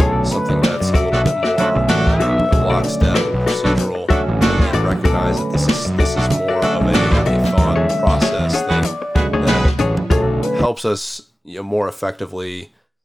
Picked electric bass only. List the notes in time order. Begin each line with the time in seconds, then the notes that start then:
0.00 B1
0.50 D2
0.81 F#2
1.13 B1
1.58 muted picked electric bass stroke
1.76 B1
1.90 A1
2.21 B1
2.53 B1
3.02 A1
3.34 B1
3.65 B1
4.11 muted picked electric bass stroke
4.28 A1
4.42 F#1
4.74 A1
5.05 B1
5.55 D2
5.86 F#2
6.18 B1
6.63 muted picked electric bass stroke
6.81 B1
6.95 A1
7.27 B1
7.58 E2
8.07 D2
8.39 E2
8.71 E2
9.16 muted picked electric bass stroke
9.33 D2
9.47 B1
9.79 A1
10.11 B1
10.60 D2